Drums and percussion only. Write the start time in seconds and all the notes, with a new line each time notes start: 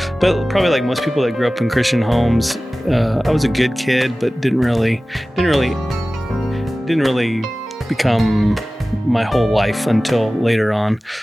0.22 cajon slap
0.60 cajon bass
0.84 cajon slap
0.97 cajon slap
1.37 cajon slap
1.73 cajon bass
1.98 cajon slap
2.12 cajon bass
2.35 cajon slap
2.50 cajon slap
2.73 cajon bass
2.88 cajon slap
3.25 cajon bass
3.64 cajon slap
3.87 cajon slap
4.01 cajon slap
4.41 cajon slap
4.62 cajon bass
4.77 cajon bass
5.01 cajon slap
5.15 cajon bass
5.38 cajon slap
5.53 cajon slap
5.90 cajon bass
6.29 cajon slap
6.67 cajon bass
6.91 cajon slap
7.05 cajon slap
7.44 cajon slap
7.81 cajon bass
8.19 cajon bass
8.42 cajon slap
8.57 cajon slap
8.80 cajon bass
9.32 cajon bass
9.71 cajon slap
9.94 cajon slap
10.08 cajon slap
10.48 cajon slap